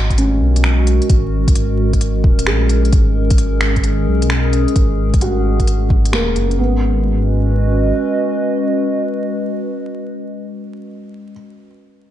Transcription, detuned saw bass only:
Already playing: G#1
0.41 B1
1.10 G#1
2.24 D#1
2.47 A#1
2.93 G#1
4.08 B1
4.76 G#1
6.13 D#1
6.36 F#1
6.59 G#1

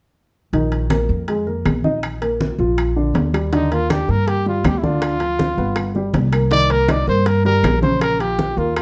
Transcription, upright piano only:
0.53 D#3 D#4
0.91 A#3 A#4
1.28 G#3 G#4
1.47 A#3 A#4
1.84 D#4 D#5
2.21 A#3 A#4
2.59 F3 F4
2.96 D3 D4
3.34 G3 G4
3.53 D3 D4
3.71 A#3 A#4
3.90 D4 D5
4.08 A#3 A#4
4.46 G3 G4
4.83 D3 D4
5.21 F3 F4
5.58 B3 B4
5.96 G3 G4
6.33 A#3 A#4
6.51 D#3 D#4
6.70 A#3 A#4
6.88 D#4 D#5
7.08 A#3 A#4
7.45 G3 G4
7.83 C#3 C#4
8.20 F3 F4
8.57 A#3 A#4

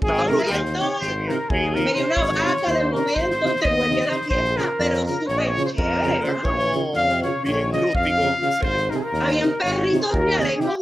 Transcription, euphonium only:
0.30 C3
0.80 C3
1.29 C3
1.75 C3
1.97 C3
2.45 C3
2.94 C3
3.43 C3
3.90 C3
4.09 C3
4.57 C#3
5.08 C#3
5.58 C#3
6.05 C#3
6.25 C#3
6.75 C#3
7.25 C#3
7.75 C#3
8.23 C#3
8.42 C#3
8.93 C3
9.42 C3
9.92 C3
10.38 C3
10.59 C3

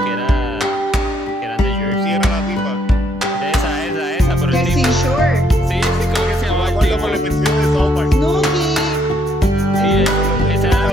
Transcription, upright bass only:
4.19 F1
4.68 F1
5.18 F1
5.50 F1
6.81 D2
7.30 D2
7.79 D2
9.42 G1
9.91 G1
10.39 G1
10.72 G1

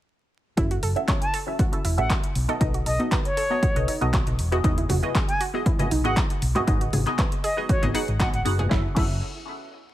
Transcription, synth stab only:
0.57 C#4 E4 F#4 A4 E5
0.96 C#4 E4 F#4 A4 E5
1.47 C#4 E4 F#4 A4 E5
1.72 C#4 E4 F#4 A4 E5
1.98 C#4 E4 F#4 A4 E5
2.48 B3 D#4 F#4 A4 D#5
2.60 B3 D#4 F#4 A4 D#5
2.99 B3 D#4 F#4 A4 D#5
3.50 B3 D#4 F#4 A4 D#5
3.75 B3 D#4 F#4 A4 D#5
4.01 B3 D#4 F#4 A4 D#5
4.52 B3 E4 F#4 G#4 D#5
4.64 B3 E4 F#4 G#4 D#5
5.03 B3 E4 F#4 G#4 D#5
5.53 B3 E4 F#4 G#4 D#5
5.79 B3 E4 F#4 G#4 D#5
6.04 B3 E4 F#4 G#4 D#5
6.55 B3 E4 F#4 G#4 D#5
6.67 B3 D#4 F#4 G#4 D#5
7.06 B3 D#4 F#4 G#4 D#5
7.57 B3 D#4 F#4 G#4 D#5
7.82 B3 D#4 F#4 G#4 D#5
7.94 B3 D#4 F#4 G#4 F#5
8.20 B3 D#4 F#4 G#4 D#5
8.45 B3 D#4 F#4 G#4 F#5
8.69 C#4 E4 F#4 A4 E5
8.95 C#4 E4 F#4 A4 E5

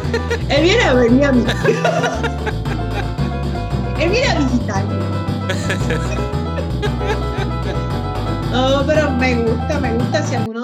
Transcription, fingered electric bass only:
0.03 E2
0.40 B1
0.56 B1
1.08 B1
1.45 B1
1.61 E3
2.13 D2
2.50 A1
2.65 A1
3.18 C#2
3.55 G#1
3.70 B1
4.23 C2
4.60 G2
4.75 G2
5.27 G2
5.64 G2
5.80 B1
6.32 E2
6.69 B1
6.85 B1
7.37 B1
7.74 B1
7.89 F#1
8.15 G#1
8.42 A1
8.79 E2
8.95 E2
9.47 E2
9.85 E2
10.00 A2

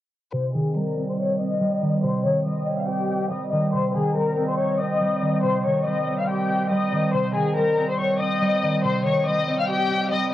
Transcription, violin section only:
0.33 C5 C6
0.54 G#4 G#5
0.75 A#4 A#5
1.09 C5 C6
1.18 C#5 C#6
1.39 D#5 D#6
2.03 C5 C6
2.25 C#5 C#6
2.46 D#5 D#6
2.78 F5 F6
2.88 G4 G5
3.31 D#5 D#6
3.52 D#5 D#6
3.73 C5 C6
3.95 G#4 G#5
4.16 A#4 A#5
4.48 C5 C6
4.58 C#5 C#6
4.80 D#5 D#6
5.43 C5 C6
5.65 C#5 C#6
5.87 D#5 D#6
6.19 F5 F6
6.29 G4 G5
6.71 D#5 D#6
7.13 C5 C6
7.35 G#4 G#5
7.56 A#4 A#5
7.89 C5 C6
7.99 C#5 C#6
8.20 D#5 D#6
8.84 C5 C6
9.06 C#5 C#6
9.27 D#5 D#6
9.59 F5 F6
9.69 G4 G5
10.12 D#5 D#6

